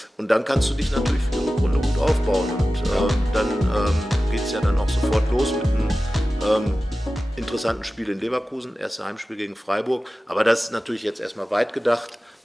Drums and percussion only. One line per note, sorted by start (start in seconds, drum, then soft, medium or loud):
0.56 kick loud
0.56 closed hi-hat medium
0.56 ride medium
0.56 tambourine soft
0.71 closed hi-hat soft
0.71 tambourine soft
0.81 open hi-hat loud
0.81 ride medium
0.81 tambourine medium
0.96 closed hi-hat medium
0.96 tambourine soft
1.07 kick loud
1.07 snare loud
1.07 clap loud
1.07 closed hi-hat medium
1.07 ride medium
1.07 tambourine soft
1.22 tambourine soft
1.32 open hi-hat loud
1.32 ride medium
1.32 tambourine medium
1.47 closed hi-hat medium
1.47 tambourine soft
1.58 kick loud
1.58 closed hi-hat medium
1.58 ride medium
1.58 tambourine soft
1.73 ride soft
1.73 tambourine soft
1.83 open hi-hat medium
1.83 open hi-hat loud
1.83 tambourine medium
1.83 high woodblock medium
1.98 closed hi-hat medium
1.98 tambourine soft
2.08 kick loud
2.08 snare loud
2.08 clap loud
2.08 closed hi-hat medium
2.08 ride medium
2.08 tambourine soft
2.23 closed hi-hat soft
2.23 ride soft
2.23 tambourine soft
2.33 snare soft
2.33 open hi-hat loud
2.33 ride medium
2.33 tambourine medium
2.49 snare soft
2.49 closed hi-hat medium
2.49 tambourine soft
2.49 high woodblock medium
2.59 kick loud
2.59 closed hi-hat medium
2.59 ride medium
2.59 tambourine soft
2.74 closed hi-hat soft
2.74 tambourine soft
2.85 open hi-hat loud
2.85 ride medium
2.85 tambourine medium
3.00 closed hi-hat medium
3.00 tambourine soft
3.10 kick loud
3.10 snare loud
3.10 clap loud
3.10 closed hi-hat medium
3.10 ride medium
3.10 tambourine soft
3.25 snare medium
3.25 tambourine soft
3.36 clap medium
3.36 open hi-hat loud
3.36 ride medium
3.36 tambourine medium
3.50 closed hi-hat medium
3.50 tambourine soft
3.50 high woodblock medium
3.61 kick loud
3.61 closed hi-hat medium
3.61 ride medium
3.61 tambourine soft
3.76 closed hi-hat soft
3.76 ride soft
3.76 tambourine soft
3.76 high woodblock medium
3.86 open hi-hat loud
3.86 ride medium
3.86 tambourine medium
4.01 closed hi-hat medium
4.01 tambourine soft
4.12 kick loud
4.12 snare loud
4.12 clap loud
4.12 open hi-hat medium
4.12 ride medium
4.12 tambourine soft
4.26 snare soft
4.26 closed hi-hat soft
4.26 tambourine soft
4.37 open hi-hat loud
4.37 ride medium
4.37 tambourine medium
4.52 closed hi-hat medium
4.52 tambourine soft
4.63 kick loud
4.63 closed hi-hat medium
4.63 ride medium
4.63 tambourine soft
4.78 closed hi-hat soft
4.78 tambourine soft
4.88 open hi-hat loud
4.88 ride medium
4.88 tambourine medium
5.03 closed hi-hat medium
5.03 tambourine soft
5.13 kick loud
5.13 snare loud
5.13 clap loud
5.13 closed hi-hat medium
5.13 ride medium
5.13 tambourine soft
5.29 tambourine soft
5.39 open hi-hat loud
5.39 ride medium
5.39 tambourine medium
5.54 closed hi-hat medium
5.54 tambourine soft
5.64 kick loud
5.64 closed hi-hat medium
5.64 ride loud
5.64 tambourine soft
5.79 ride soft
5.79 tambourine soft
5.90 open hi-hat medium
5.90 open hi-hat loud
5.90 tambourine medium
5.90 high woodblock medium
6.05 closed hi-hat medium
6.05 tambourine soft
6.15 kick loud
6.15 snare loud
6.15 clap loud
6.15 closed hi-hat medium
6.15 ride loud
6.15 tambourine soft
6.30 closed hi-hat soft
6.30 ride soft
6.30 tambourine soft
6.40 snare medium
6.40 open hi-hat loud
6.40 ride medium
6.40 tambourine medium
6.56 snare soft
6.56 closed hi-hat medium
6.56 tambourine soft
6.56 high woodblock medium
6.66 kick loud
6.66 closed hi-hat medium
6.66 ride medium
6.66 tambourine soft
6.81 closed hi-hat soft
6.81 tambourine soft
6.92 open hi-hat loud
6.92 ride medium
6.92 tambourine medium
7.06 closed hi-hat medium
7.06 tambourine soft
7.17 kick loud
7.17 snare loud
7.17 clap loud
7.17 closed hi-hat medium
7.17 ride medium
7.17 tambourine soft
7.32 snare medium
7.32 tambourine soft
7.42 clap medium
7.42 open hi-hat loud
7.42 ride medium
7.42 tambourine medium
7.57 closed hi-hat medium
7.57 tambourine soft
7.57 high woodblock medium
7.68 kick loud
7.68 closed hi-hat medium
7.68 ride medium
7.68 tambourine soft
7.83 closed hi-hat soft
7.83 ride soft
7.83 tambourine soft
7.83 high woodblock medium
7.93 open hi-hat loud
7.93 ride medium
7.93 tambourine medium
8.08 closed hi-hat soft
8.08 tambourine soft
8.18 kick loud
8.18 snare loud
8.18 clap loud
8.18 open hi-hat medium
8.18 ride loud
8.18 tambourine soft
8.33 snare soft
8.33 closed hi-hat soft
8.33 tambourine soft
8.44 open hi-hat loud
8.44 ride medium
8.44 tambourine medium
8.59 closed hi-hat medium
8.59 tambourine soft